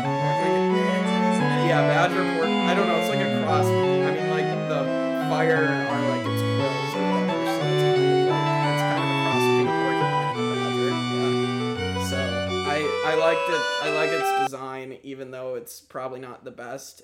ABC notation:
X:1
M:3/4
L:1/16
Q:1/4=87
K:Bm
V:1 name="Violin"
a4 b2 a2 ^g f e f | ^g2 ^e2 e4 f b a g | f2 ^d2 e2 f2 ^g2 b2 | c'4 a b a g f4 |
a2 b2 c'2 d'2 b4 | d'8 f'4 | d'4 e'2 f'2 e'4 |]
V:2 name="Violin"
c4 B c d c B4 | ^G4 c4 c4 | ^d2 ^B6 c4 | B2 A2 B2 c2 d2 f2 |
d e f g a4 g4 | f8 f4 | f2 B2 c2 d2 e2 g2 |]
V:3 name="Viola"
z2 F,2 ^G,2 A,2 B,2 D2 | C2 B,2 A,2 ^G,2 F,4 | F,2 ^G, ^B,4- B, C2 D E | C4 D2 E2 F4 |
E2 D2 E2 F2 G2 B2 | A G F E F2 G A ^A B c d | F G A B4- B G4 |]
V:4 name="Cello" clef=bass
C, D, E, F,4- F, D,4 | ^E,2 ^G, F, E,2 C, B,, A,,2 C,2 | ^D,4 E,2 D,2 C,2 B,,2 | A,,2 C,2 F,2 E,2 D,2 C,2 |
D,4 C,2 B,,2 E,2 D,2 | B,,8 F,,4 | z12 |]